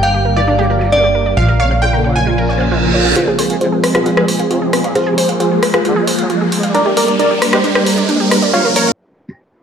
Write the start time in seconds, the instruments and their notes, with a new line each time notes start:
Already playing: analog synth bass G1
0.03 analog synth pad D3 G3 A#3 G4, synth arpeggio sound D4, synth bell F5, supersaw synth G5
0.14 synth arpeggio sound G4
0.25 analog synth pad D3 G3 A#3 G4, synth arpeggio sound A#4
0.36 synth arpeggio sound D5, supersaw synth D5
0.48 analog synth pad D3 G3 A#3 G4, synth arpeggio sound D4
0.59 synth arpeggio sound G4
0.70 analog synth pad D3 G3 A#3 G4, synth arpeggio sound A#4
0.81 synth arpeggio sound D5
0.92 analog synth pad D3 G3 A#3 G4, synth arpeggio sound D4, synth bell D5
1.04 synth arpeggio sound G4
1.15 analog synth pad D3 G3 A#3 G4, synth arpeggio sound A#4
1.26 analog synth pad D3 G3 A#3 G4, synth arpeggio sound D5
1.37 analog synth bass A#1, synth arpeggio sound F4, supersaw synth F5
1.48 analog synth pad C#3 F3 A#3 F4, synth arpeggio sound A#4
1.60 analog synth pad C#3 F3 A#3 F4, synth arpeggio sound C#5, supersaw synth F5
1.71 synth arpeggio sound F5
1.82 analog synth pad C#3 F3 A#3 F4, synth arpeggio sound F4, supersaw synth G5
1.93 synth arpeggio sound A#4
2.04 analog synth pad C#3 F3 A#3 F4, synth arpeggio sound C#5
2.16 synth arpeggio sound F5, supersaw synth G#5
2.27 analog synth pad C#3 F3 A#3 F4, synth arpeggio sound F4, reverse cymbal
2.38 synth arpeggio sound A#4
2.49 analog synth pad C#3 F3 A#3 F4, synth arpeggio sound C#5
2.60 synth arpeggio sound F5
2.72 analog synth pad C#3 F3 A#3 F4, synth arpeggio sound F4
2.83 synth arpeggio sound A#4
2.94 analog synth pad C#3 F3 A#3 F4, synth arpeggio sound C#5
3.05 analog synth pad C#3 F3 A#3 F4, synth arpeggio sound F5
3.16 synth arpeggio sound F4, supersaw synth G#4 C5, closed hi-hat, riser
3.27 analog synth pad F3 G#3 C4 G#4, synth arpeggio sound G#4
3.39 analog synth pad F3 G#3 C4 G#4, supersaw synth G#4 C5, synth arpeggio sound C5, open hi-hat
3.50 synth arpeggio sound F5, closed hi-hat
3.61 analog synth pad F3 G#3 C4 G#4, synth arpeggio sound F4, supersaw synth G#4 C5, closed hi-hat
3.72 synth arpeggio sound G#4
3.83 analog synth pad F3 G#3 C4 G#4, synth arpeggio sound C5, cross-stick, open hi-hat
3.95 supersaw synth F4 G#4, synth arpeggio sound F5, cross-stick, closed hi-hat
4.06 analog synth pad F3 G#3 C4 G#4, synth arpeggio sound F4, closed hi-hat
4.17 synth arpeggio sound G#4, cross-stick
4.28 analog synth pad F3 G#3 C4 G#4, synth arpeggio sound C5, open hi-hat
4.39 synth arpeggio sound F5, closed hi-hat
4.50 analog synth pad F3 G#3 C4 G#4, synth arpeggio sound F4, closed hi-hat
4.62 synth arpeggio sound G#4
4.73 analog synth pad F3 G#3 C4 G#4, synth arpeggio sound C5, cross-stick, open hi-hat
4.84 analog synth pad F3 G#3 C4 G#4, synth arpeggio sound F5, closed hi-hat
4.95 synth arpeggio sound F4, supersaw synth G#4 C5, closed hi-hat
5.06 analog synth pad F3 G#3 A#3 G#4, synth arpeggio sound G#4
5.18 analog synth pad F3 G#3 A#3 G#4, supersaw synth G#4 C5, synth arpeggio sound C5, open hi-hat
5.29 synth arpeggio sound F5, closed hi-hat
5.40 analog synth pad F3 G#3 A#3 G#4, synth arpeggio sound F4, supersaw synth G#4 C5, closed hi-hat
5.51 synth arpeggio sound G#4
5.63 analog synth pad F3 G#3 A#3 G#4, synth arpeggio sound C5, cross-stick, open hi-hat
5.74 supersaw synth F4 G#4, synth arpeggio sound F5, cross-stick, closed hi-hat
5.85 analog synth pad F3 G#3 A#3 G#4, synth arpeggio sound F4, closed hi-hat
5.96 synth arpeggio sound G#4
6.07 analog synth pad F3 G#3 A#3 G#4, synth arpeggio sound C5, open hi-hat
6.18 synth arpeggio sound F5, closed hi-hat
6.30 analog synth pad F3 G#3 A#3 G#4, synth arpeggio sound F4, closed hi-hat
6.41 synth arpeggio sound G#4
6.52 analog synth pad F3 G#3 A#3 G#4, synth arpeggio sound C5, open hi-hat
6.63 analog synth pad F3 G#3 A#3 G#4, synth arpeggio sound F5, closed hi-hat
6.74 synth arpeggio sound D4, supersaw synth A#4 D5, closed hi-hat
6.86 analog synth pad G3 A#3 D4 A#4, synth arpeggio sound G4
6.97 analog synth pad G3 A#3 D4 A#4, synth arpeggio sound A#4, supersaw synth A#4 D5, open hi-hat
7.08 synth arpeggio sound D5, closed hi-hat
7.19 analog synth pad G3 A#3 D4 A#4, synth arpeggio sound D4, supersaw synth A#4 D5, closed hi-hat
7.30 synth arpeggio sound G4
7.42 analog synth pad G3 A#3 D4 A#4, synth arpeggio sound A#4, cross-stick, open hi-hat
7.53 supersaw synth G4 C5, synth arpeggio sound D5, cross-stick, closed hi-hat
7.64 analog synth pad G3 A#3 D4 A#4, synth arpeggio sound D4, closed hi-hat
7.75 synth arpeggio sound G4, cross-stick
7.86 analog synth pad G3 A#3 D4 A#4, synth arpeggio sound A#4, open hi-hat
7.98 synth arpeggio sound D5, closed hi-hat
8.09 analog synth pad G3 A#3 D4 A#4, synth arpeggio sound D4, closed hi-hat
8.20 synth arpeggio sound G4
8.31 analog synth pad G3 A#3 D4 A#4, synth arpeggio sound A#4, cross-stick, open hi-hat
8.42 analog synth pad G3 A#3 D4 A#4, synth arpeggio sound D5, closed hi-hat
8.54 synth arpeggio sound F4, supersaw synth C#5 F5, closed hi-hat
8.65 analog synth pad F3 A#3 C#4 A#4, synth arpeggio sound A#4
8.76 analog synth pad F3 A#3 C#4 A#4, supersaw synth A#4 C#5, synth arpeggio sound C#5, open hi-hat
8.87 synth arpeggio sound F5, closed hi-hat